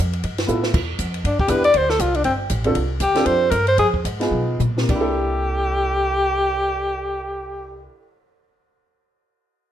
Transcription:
0.00 upright bass F2
0.13 ride
0.23 upright bass G2, kick, ride
0.38 snare, ride
0.47 upright bass A2, grand piano B3 E4 F4 A4, hi-hat pedal
0.63 snare
0.74 upright bass E2, kick, crash
0.99 upright bass F2, kick, hi-hat pedal, ride
1.14 ride
1.24 upright bass G2, alto saxophone D4, kick, ride
1.39 alto saxophone G4, kick
1.47 upright bass E2, grand piano B3 D4 E4 G4, alto saxophone B4, kick, hi-hat pedal, ride
1.64 alto saxophone D5, ride
1.74 upright bass D2, alto saxophone C5, kick, ride
1.90 alto saxophone A4, snare
1.99 upright bass C2, alto saxophone F4, kick, hi-hat pedal, ride
2.14 alto saxophone D4, ride
2.24 upright bass G1, alto saxophone C4, kick, ride
2.50 upright bass A1, kick, hi-hat pedal, ride
2.64 grand piano C4 D4 F4 A4, ride
2.75 upright bass C2, kick, ride
3.00 upright bass D2, alto saxophone G4, kick, hi-hat pedal, ride
3.15 grand piano C4 D4 F4 A4, snare, ride
3.26 upright bass F2, alto saxophone C5, kick, ride
3.51 upright bass G2, alto saxophone A#4, kick, hi-hat pedal, ride
3.67 alto saxophone C5, ride
3.78 upright bass F2, alto saxophone G#4, kick, ride
3.94 kick
4.05 upright bass G#2, kick, hi-hat pedal, ride
4.20 grand piano B3 D#4 F4 G#4, snare, ride
4.31 upright bass B2, mid tom
4.60 upright bass A#2, floor tom, hi-hat pedal
4.77 grand piano C3, snare
4.82 grand piano A#3
4.89 upright bass C2, grand piano D4, alto saxophone G4, kick, crash
4.95 grand piano E4
5.01 grand piano A4
5.07 cymbal swell

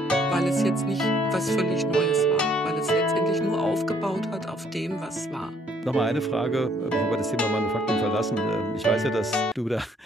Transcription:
Already playing: nylon-string guitar B3
0.10 nylon-string guitar C#3 C#5, mandolin F#4
0.34 nylon-string guitar C#4
0.56 nylon-string guitar A3
0.79 nylon-string guitar C#4
1.00 nylon-string guitar A3, mandolin E4
1.25 nylon-string guitar G#3
1.47 nylon-string guitar A3 B4
1.70 nylon-string guitar C#4
1.93 nylon-string guitar D3 A4, mandolin D4
2.18 nylon-string guitar F#4
2.39 nylon-string guitar A3, mandolin F#4
2.65 nylon-string guitar F#4
2.88 nylon-string guitar E3 A4, mandolin E4
3.15 nylon-string guitar E4
3.40 nylon-string guitar B3
3.66 nylon-string guitar E4
3.90 nylon-string guitar B3 G#4
4.14 nylon-string guitar A3
4.40 nylon-string guitar B3
4.65 nylon-string guitar E4
4.90 nylon-string guitar D4
5.16 nylon-string guitar E4
5.41 nylon-string guitar B3
5.67 nylon-string guitar E4
5.93 nylon-string guitar A2 C#4 A4
6.44 nylon-string guitar E3
6.91 nylon-string guitar A3 C#4 D4 B4, mandolin E4
7.39 nylon-string guitar A3, mandolin G#4
7.88 nylon-string guitar A3 C#4 E4 C#5, mandolin F#4
8.36 nylon-string guitar E3, mandolin E4
8.84 nylon-string guitar A2 F#4 D5, mandolin D4
9.32 nylon-string guitar A3, mandolin F#4

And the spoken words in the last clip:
Weil es jetzt nicht was völlig Neues war, weil es letztendlich nur aufgebaut hat auf dem, was war. Nochmal eine Frage, bevor wir das Thema Manufaktum verlassen. Ähm, ich weiß ja, dass du da